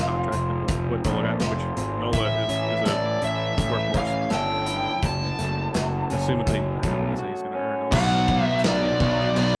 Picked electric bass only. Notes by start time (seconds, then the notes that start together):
Already playing: F1
0.33 F1
0.69 F1
1.05 A#1
1.41 F1
1.77 G#1
2.13 A1
2.49 A1
2.86 A1
3.22 A1
3.58 A1
3.95 A1
4.30 G1
5.03 F#1
5.39 F#1
5.75 F#1
6.12 F#1
6.47 F#1
6.84 B1
7.93 B1
8.65 B1
9.01 B1
9.37 B1